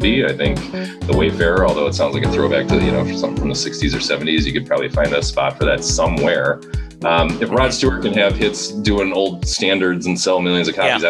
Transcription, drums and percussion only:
0.00 kick, closed hi-hat, tambourine
0.28 closed hi-hat, tambourine
0.46 kick, closed hi-hat
0.56 snare, closed hi-hat, tambourine
0.85 closed hi-hat, tambourine
1.01 snare, closed hi-hat
1.13 kick, closed hi-hat, tambourine
1.29 snare
1.41 kick, closed hi-hat, tambourine
1.57 kick, closed hi-hat
1.68 snare, closed hi-hat, tambourine
1.96 open hi-hat
2.13 closed hi-hat
2.24 kick, snare, crash
2.70 kick, snare
2.81 kick, snare, crash
3.37 kick, closed hi-hat
3.54 snare, closed hi-hat
3.65 closed hi-hat
3.82 kick, closed hi-hat
3.93 snare, closed hi-hat
4.10 closed hi-hat
4.21 closed hi-hat
4.38 kick, closed hi-hat
4.49 closed hi-hat
4.66 closed hi-hat
4.77 closed hi-hat
4.94 kick, closed hi-hat
5.05 snare, closed hi-hat
5.22 kick, closed hi-hat
5.33 closed hi-hat
5.50 closed hi-hat
5.61 kick, closed hi-hat
5.78 snare, closed hi-hat
5.89 kick, closed hi-hat
6.06 kick, closed hi-hat
6.17 snare, closed hi-hat
6.35 closed hi-hat
6.45 closed hi-hat
6.62 closed hi-hat
6.74 kick, closed hi-hat
6.91 closed hi-hat
7.02 closed hi-hat
7.18 kick, closed hi-hat
7.29 snare, closed hi-hat
7.46 closed hi-hat
7.57 kick, closed hi-hat
7.75 closed hi-hat
7.85 kick, closed hi-hat
8.02 snare, closed hi-hat
8.14 closed hi-hat
8.30 kick, closed hi-hat
8.41 snare, closed hi-hat
8.58 closed hi-hat
8.69 closed hi-hat
8.87 kick, closed hi-hat
8.98 closed hi-hat
9.15 closed hi-hat
9.26 closed hi-hat
9.43 kick, closed hi-hat

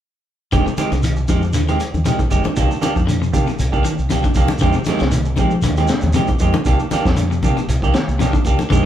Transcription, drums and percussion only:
0.52 kick, closed hi-hat, shekere
0.67 shekere
0.77 closed hi-hat, high conga, shekere
0.92 closed hi-hat, shekere
1.03 closed hi-hat, shekere
1.16 shekere
1.28 kick, closed hi-hat, high conga, shekere
1.42 shekere
1.53 closed hi-hat, shekere
1.68 closed hi-hat, shekere
1.80 closed hi-hat, shekere
1.94 high conga, shekere
2.05 closed hi-hat, high conga, shekere
2.19 kick, closed hi-hat, shekere
2.30 kick, closed hi-hat, high conga, shekere
2.44 high conga, shekere
2.56 kick, closed hi-hat, shekere
2.71 shekere
2.82 closed hi-hat, high conga, shekere
2.96 kick, shekere
3.08 closed hi-hat, shekere
3.23 shekere
3.34 kick, closed hi-hat, high conga, shekere
3.47 closed hi-hat, shekere
3.59 closed hi-hat, shekere
3.73 kick, shekere
3.85 closed hi-hat, shekere
3.99 shekere
4.10 closed hi-hat, high conga, shekere
4.24 kick, closed hi-hat, shekere
4.34 kick, closed hi-hat, high conga, shekere
4.48 closed hi-hat, high conga, shekere
4.58 kick, closed hi-hat, shekere
4.73 shekere
4.85 snare, closed hi-hat, high conga, shekere
4.99 snare, closed hi-hat, shekere
5.12 closed hi-hat, shekere
5.25 shekere
5.36 kick, closed hi-hat, high conga, shekere
5.51 shekere
5.62 closed hi-hat, shekere
5.77 closed hi-hat, shekere
5.88 snare, closed hi-hat, shekere
6.01 high conga, shekere
6.13 closed hi-hat, high conga, shekere
6.27 kick, closed hi-hat, shekere
6.39 kick, closed hi-hat, shekere
6.54 high conga, shekere
6.65 kick, closed hi-hat, shekere
6.79 shekere
6.91 closed hi-hat, high conga, shekere
7.06 kick, snare, shekere
7.17 closed hi-hat, shekere
7.32 shekere
7.43 kick, closed hi-hat, high conga, shekere
7.57 closed hi-hat, shekere
7.69 closed hi-hat, shekere
7.82 kick, shekere
7.94 snare, closed hi-hat, shekere
8.09 shekere
8.20 snare, closed hi-hat, high conga, shekere
8.33 kick, closed hi-hat, shekere
8.44 kick, closed hi-hat, shekere
8.59 closed hi-hat, high conga, shekere
8.70 kick, snare, closed hi-hat, shekere

